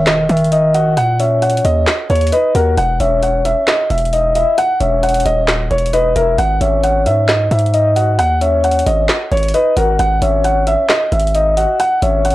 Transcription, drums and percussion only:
0.07 snare loud
0.07 clap loud
0.07 closed hi-hat medium
0.29 closed hi-hat medium
0.37 closed hi-hat medium
0.44 closed hi-hat medium
0.52 closed hi-hat medium
0.74 closed hi-hat medium
0.97 closed hi-hat medium
1.20 closed hi-hat medium
1.42 closed hi-hat medium
1.50 closed hi-hat medium
1.57 closed hi-hat medium
1.65 closed hi-hat medium
1.87 snare loud
1.87 clap loud
1.87 closed hi-hat medium
2.10 closed hi-hat soft
2.15 closed hi-hat medium
2.21 closed hi-hat medium
2.27 closed hi-hat medium
2.32 closed hi-hat medium
2.55 closed hi-hat medium
2.77 closed hi-hat medium
3.00 closed hi-hat medium
3.23 closed hi-hat medium
3.45 closed hi-hat medium
3.67 snare loud
3.67 clap loud
3.67 closed hi-hat medium
3.90 closed hi-hat medium
3.98 closed hi-hat medium
4.05 closed hi-hat medium
4.13 closed hi-hat medium
4.35 closed hi-hat medium
4.58 closed hi-hat medium
4.80 closed hi-hat medium
5.03 closed hi-hat medium
5.09 closed hi-hat medium
5.14 closed hi-hat medium
5.20 closed hi-hat medium
5.26 closed hi-hat medium
5.48 snare loud
5.48 clap loud
5.48 closed hi-hat medium
5.71 closed hi-hat soft
5.78 closed hi-hat medium
5.86 closed hi-hat medium
5.93 closed hi-hat medium
6.16 closed hi-hat medium
6.38 closed hi-hat medium
6.61 closed hi-hat medium
6.83 closed hi-hat medium
7.06 closed hi-hat medium
7.28 snare loud
7.28 clap loud
7.28 closed hi-hat medium
7.51 closed hi-hat medium
7.59 closed hi-hat medium
7.66 closed hi-hat medium
7.74 closed hi-hat medium
7.96 closed hi-hat medium
8.19 closed hi-hat medium
8.41 closed hi-hat medium
8.64 closed hi-hat medium
8.71 closed hi-hat medium
8.79 closed hi-hat medium
8.86 closed hi-hat medium
9.09 snare loud
9.09 clap loud
9.09 closed hi-hat medium
9.32 closed hi-hat soft
9.37 closed hi-hat medium
9.43 closed hi-hat medium
9.48 closed hi-hat medium
9.54 closed hi-hat medium
9.77 closed hi-hat medium
9.99 closed hi-hat medium
10.22 closed hi-hat medium
10.44 closed hi-hat medium
10.67 closed hi-hat medium
10.89 snare loud
10.89 clap loud
10.89 closed hi-hat medium
11.12 closed hi-hat medium
11.20 closed hi-hat medium
11.27 closed hi-hat medium
11.35 closed hi-hat medium
11.57 closed hi-hat medium
11.80 closed hi-hat medium
12.02 closed hi-hat medium
12.25 closed hi-hat medium
12.30 closed hi-hat medium

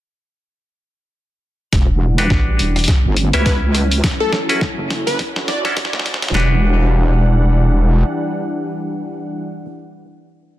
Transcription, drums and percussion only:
1.73 kick medium
1.73 snare soft
1.73 closed hi-hat medium
2.18 closed hi-hat medium
2.30 kick medium
2.30 snare medium
2.59 closed hi-hat soft
2.76 cross-stick soft
2.76 closed hi-hat soft
2.79 closed hi-hat soft
2.84 closed hi-hat soft
2.88 kick medium
2.88 snare medium
2.88 closed hi-hat medium
3.17 closed hi-hat soft
3.33 closed hi-hat medium
3.46 kick medium
3.46 snare medium
3.46 closed hi-hat medium
3.75 cross-stick soft
3.75 closed hi-hat medium
3.91 closed hi-hat medium
4.04 kick loud
4.04 snare medium
4.04 closed hi-hat medium
4.33 snare medium
4.49 closed hi-hat medium
4.61 kick medium
4.61 snare medium
4.90 snare medium
4.90 closed hi-hat soft
5.07 closed hi-hat medium
5.19 kick loud
5.19 snare medium
5.19 closed hi-hat medium
5.36 snare medium
5.48 snare loud
5.48 closed hi-hat soft
5.65 snare medium
5.65 closed hi-hat medium
5.77 kick loud
5.77 snare loud
5.77 closed hi-hat medium
5.85 snare medium
5.93 snare medium
5.99 snare medium
6.06 snare loud
6.06 closed hi-hat medium
6.14 snare medium
6.22 snare loud
6.22 closed hi-hat medium
6.28 snare loud
6.35 snare loud
6.35 clap medium

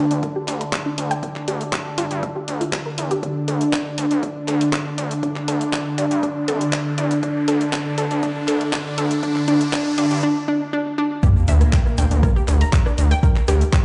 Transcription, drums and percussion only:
0.11 closed hi-hat soft
0.23 kick loud
0.23 closed hi-hat soft
0.48 clap soft
0.48 open hi-hat loud
0.61 open hi-hat medium
0.73 kick loud
0.73 clap loud
0.73 closed hi-hat soft
0.98 open hi-hat loud
1.11 closed hi-hat soft
1.23 kick loud
1.23 closed hi-hat soft
1.36 clap soft
1.48 open hi-hat loud
1.61 closed hi-hat soft
1.73 kick loud
1.73 clap loud
1.73 closed hi-hat soft
1.98 open hi-hat loud
2.11 closed hi-hat soft
2.23 kick loud
2.23 closed hi-hat soft
2.48 open hi-hat loud
2.61 closed hi-hat soft
2.73 kick loud
2.73 clap loud
2.73 closed hi-hat soft
2.98 open hi-hat loud
3.11 closed hi-hat soft
3.23 kick loud
3.23 closed hi-hat soft
3.48 open hi-hat loud
3.61 closed hi-hat soft
3.73 kick loud
3.73 clap loud
3.73 closed hi-hat soft
3.98 open hi-hat loud
4.11 closed hi-hat soft
4.23 kick loud
4.23 closed hi-hat soft
4.48 clap soft
4.48 open hi-hat loud
4.61 open hi-hat medium
4.73 kick loud
4.73 clap loud
4.73 closed hi-hat soft
4.98 open hi-hat loud
5.11 closed hi-hat soft
5.23 kick loud
5.23 closed hi-hat soft
5.36 clap soft
5.48 open hi-hat loud
5.61 closed hi-hat soft
5.73 kick loud
5.73 clap loud
5.73 closed hi-hat soft
5.98 open hi-hat loud
6.11 closed hi-hat soft
6.23 kick loud
6.23 closed hi-hat soft
6.48 open hi-hat loud
6.61 closed hi-hat soft
6.73 kick loud
6.73 clap loud
6.73 closed hi-hat soft
6.98 open hi-hat loud
7.11 closed hi-hat soft
7.23 kick loud
7.23 closed hi-hat soft
7.48 open hi-hat loud
7.61 closed hi-hat soft
7.73 kick loud
7.73 clap loud
7.73 closed hi-hat soft
7.98 open hi-hat loud
8.11 closed hi-hat soft
8.23 kick loud
8.23 closed hi-hat soft
8.48 clap soft
8.48 open hi-hat loud
8.61 open hi-hat medium
8.73 kick loud
8.73 clap loud
8.73 closed hi-hat soft
8.98 open hi-hat loud
9.11 closed hi-hat soft
9.23 kick loud
9.23 closed hi-hat soft
9.36 clap soft
9.48 open hi-hat loud
9.61 closed hi-hat soft
9.73 kick loud
9.73 clap loud
9.73 closed hi-hat soft
9.98 open hi-hat loud
10.11 closed hi-hat soft
11.23 kick loud
11.23 cross-stick medium
11.23 closed hi-hat soft
11.23 shaker soft
11.37 shaker soft
11.48 open hi-hat loud
11.48 shaker medium
11.61 cross-stick medium
11.61 closed hi-hat soft
11.61 shaker soft
11.73 kick loud
11.73 clap loud
11.73 closed hi-hat soft
11.73 shaker medium
11.86 cross-stick soft
11.86 shaker soft
11.98 open hi-hat loud
11.98 shaker loud
12.11 closed hi-hat soft
12.11 shaker soft
12.23 kick loud
12.23 cross-stick medium
12.23 closed hi-hat soft
12.23 shaker medium
12.36 shaker soft
12.48 cross-stick soft
12.48 clap soft
12.48 open hi-hat loud
12.48 shaker medium
12.61 open hi-hat medium
12.61 shaker soft
12.73 kick loud
12.73 clap loud
12.73 closed hi-hat soft
12.73 shaker medium
12.86 cross-stick medium
12.86 shaker soft
12.98 open hi-hat loud
12.98 shaker medium
13.11 cross-stick soft
13.11 closed hi-hat soft
13.11 shaker soft
13.23 kick loud
13.23 closed hi-hat soft
13.23 shaker soft
13.36 clap soft
13.36 shaker soft
13.48 cross-stick medium
13.48 open hi-hat loud
13.48 shaker loud
13.61 closed hi-hat soft
13.61 shaker soft
13.73 kick loud
13.73 cross-stick soft
13.73 clap loud
13.73 closed hi-hat soft
13.73 shaker medium

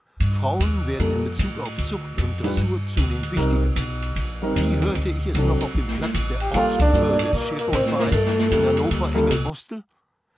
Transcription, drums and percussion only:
0.20 kick soft
0.20 ride soft
0.60 kick soft
0.60 hi-hat pedal soft
0.60 ride medium
0.99 kick soft
0.99 ride soft
1.39 kick soft
1.39 hi-hat pedal soft
1.39 ride soft
1.65 ride soft
1.78 kick soft
1.78 ride soft
2.18 kick soft
2.18 hi-hat pedal soft
2.18 ride soft
2.44 ride soft
2.57 kick soft
2.57 ride soft
2.97 kick soft
2.97 hi-hat pedal medium
2.97 ride medium
3.23 ride soft
3.36 kick soft
3.36 ride soft
3.76 kick soft
3.76 hi-hat pedal medium
3.76 ride medium
4.02 ride soft
4.16 kick soft
4.16 ride soft
4.56 kick soft
4.56 hi-hat pedal medium
4.56 ride medium
4.82 ride soft
4.95 kick soft
4.95 ride soft
5.35 kick soft
5.35 hi-hat pedal soft
5.35 ride medium
5.61 ride soft
5.75 kick soft
5.88 snare soft
6.01 snare soft
6.14 kick soft
6.14 hi-hat pedal soft
6.14 ride medium
6.40 ride soft
6.54 kick soft
6.54 ride medium
6.80 kick medium
6.80 ride medium
6.94 hi-hat pedal medium
7.19 ride medium
7.33 kick soft
7.59 ride soft
7.72 kick soft
7.72 hi-hat pedal medium
7.72 ride medium
7.86 snare soft
7.99 snare soft
8.12 kick soft
8.12 ride medium
8.25 snare soft
8.39 snare soft
8.51 kick soft
8.51 hi-hat pedal medium
8.51 ride medium
8.77 ride soft
8.90 kick soft
8.90 ride soft
9.30 kick soft
9.30 hi-hat pedal medium
9.30 ride medium

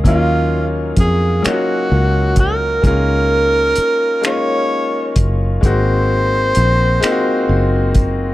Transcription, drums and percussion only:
0.05 kick medium
0.05 closed hi-hat medium
0.97 kick medium
0.97 closed hi-hat medium
1.44 finger snap medium
1.44 closed hi-hat medium
2.36 kick medium
2.36 closed hi-hat medium
2.84 kick loud
2.84 closed hi-hat medium
3.76 closed hi-hat medium
4.24 finger snap medium
4.24 closed hi-hat medium
5.16 kick medium
5.16 closed hi-hat medium
5.63 kick loud
5.63 closed hi-hat medium
6.55 closed hi-hat medium
7.03 finger snap loud
7.03 closed hi-hat medium
7.95 kick medium
7.95 closed hi-hat medium

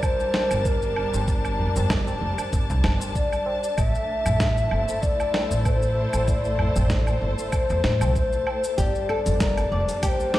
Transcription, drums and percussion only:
0.03 kick medium
0.03 low woodblock medium
0.03 shaker soft
0.20 tabla tin medium
0.20 shaker soft
0.34 snare medium
0.34 tabla na medium
0.51 low woodblock medium
0.51 shaker medium
0.65 kick medium
0.65 shaker soft
0.82 shaker soft
0.96 low woodblock medium
1.14 tabla na medium
1.14 shaker medium
1.28 kick medium
1.28 shaker soft
1.45 low woodblock medium
1.45 shaker soft
1.59 tabla ge medium
1.76 tabla na medium
1.76 tabla ge medium
1.76 shaker medium
1.90 kick loud
1.90 snare medium
1.90 low woodblock medium
1.90 shaker soft
2.07 tabla na medium
2.07 shaker soft
2.21 tabla tin soft
2.38 tabla na soft
2.38 tabla tin medium
2.38 low woodblock medium
2.38 shaker medium
2.53 kick loud
2.53 shaker medium
2.70 tabla tin medium
2.70 shaker soft
2.84 snare medium
2.84 tabla tin medium
2.84 low woodblock medium
3.00 tabla na medium
3.00 shaker medium
3.15 kick medium
3.15 shaker medium
3.33 low woodblock medium
3.33 shaker soft
3.46 tabla na medium
3.63 shaker medium
3.78 kick loud
3.78 low woodblock medium
3.78 shaker medium
3.95 shaker soft
4.26 tabla ge medium
4.26 low woodblock medium
4.26 shaker medium
4.40 kick loud
4.40 snare medium
4.40 shaker soft
4.57 shaker soft
4.71 tabla tin soft
4.71 low woodblock medium
4.88 tabla tin medium
4.88 shaker medium
5.03 kick loud
5.03 shaker medium
5.20 tabla tin medium
5.20 low woodblock medium
5.20 shaker soft
5.34 snare medium
5.34 tabla na medium
5.51 shaker medium
5.65 kick loud
5.65 low woodblock medium
5.65 shaker medium
5.82 shaker soft
6.13 tabla na medium
6.13 low woodblock medium
6.13 shaker medium
6.28 kick loud
6.28 shaker medium
6.45 shaker soft
6.59 tabla ge medium
6.59 low woodblock medium
6.76 tabla na medium
6.76 tabla ge medium
6.76 shaker medium
6.90 kick loud
6.90 snare medium
6.90 shaker soft
7.07 tabla na medium
7.07 low woodblock medium
7.07 shaker soft
7.22 tabla tin soft
7.38 tabla na soft
7.38 tabla tin medium
7.38 shaker medium
7.52 kick loud
7.52 low woodblock medium
7.52 shaker medium
7.70 tabla tin medium
7.70 shaker soft
7.84 snare medium
7.84 tabla tin medium
8.01 tabla na medium
8.01 low woodblock medium
8.01 shaker medium
8.16 kick loud
8.16 shaker medium
8.32 shaker soft
8.47 tabla na medium
8.47 low woodblock medium
8.64 shaker medium
8.78 kick loud
8.78 closed hi-hat medium
8.78 shaker soft
8.95 shaker soft
9.09 low woodblock medium
9.26 closed hi-hat soft
9.26 tabla ge medium
9.26 shaker medium
9.40 kick loud
9.40 snare medium
9.40 closed hi-hat medium
9.40 shaker soft
9.57 closed hi-hat soft
9.57 low woodblock medium
9.57 shaker soft
9.72 tabla tin soft
9.89 closed hi-hat soft
9.89 tabla tin medium
9.89 shaker medium
10.03 kick loud
10.03 closed hi-hat medium
10.03 low woodblock medium
10.03 shaker medium
10.20 tabla tin medium
10.20 shaker soft
10.33 snare medium
10.33 tabla na medium

